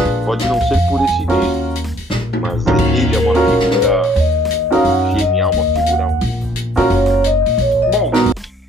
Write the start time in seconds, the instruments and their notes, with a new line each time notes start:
Already playing: grand piano D4 F4 G#4 B4
0.05 upright bass A#1, open hi-hat
0.39 vibraphone F5, snare, closed hi-hat
0.61 kick, open hi-hat
0.73 upright bass F2, open hi-hat
0.98 vibraphone G#5
1.07 upright bass F2, closed hi-hat
1.28 grand piano C#4 F4 F#4 A#4, open hi-hat
1.42 upright bass D#2, open hi-hat
1.75 closed hi-hat
1.97 muted upright bass stroke, open hi-hat
2.10 upright bass A#1, snare
2.33 high tom
2.45 floor tom
2.65 upright bass D2, grand piano D#3 C#4 F4 F#4 A#4, floor tom
2.78 upright bass D#2, kick, crash
3.13 vibraphone A#4, closed hi-hat
3.34 grand piano C#4 F4 F#4 A#4, open hi-hat
3.47 upright bass A#1, open hi-hat
3.60 snare
3.71 vibraphone B4, snare
3.82 vibraphone C#5, closed hi-hat
4.03 open hi-hat
4.16 upright bass D#2, open hi-hat
4.20 vibraphone D#5
4.50 closed hi-hat
4.71 grand piano C#4 D#4 F#4 A#4, vibraphone F5, open hi-hat
4.85 upright bass F#2, vibraphone F#5, open hi-hat
5.18 vibraphone D#5, closed hi-hat
5.52 upright bass D#2, open hi-hat
5.75 vibraphone F5
5.86 vibraphone F#5, closed hi-hat
6.21 upright bass A#1, open hi-hat
6.56 closed hi-hat
6.76 upright bass A#2, grand piano C#4 F4 F#4 A#4, open hi-hat
6.90 upright bass F#1, vibraphone C#5, open hi-hat
7.24 vibraphone D#5, closed hi-hat
7.46 upright bass A#2, open hi-hat
7.58 upright bass A#1, vibraphone C#5, open hi-hat
7.82 vibraphone D#5
7.92 closed hi-hat
8.12 grand piano B3 D#4 F#4 A#4, snare, open hi-hat
8.26 upright bass G#1, open hi-hat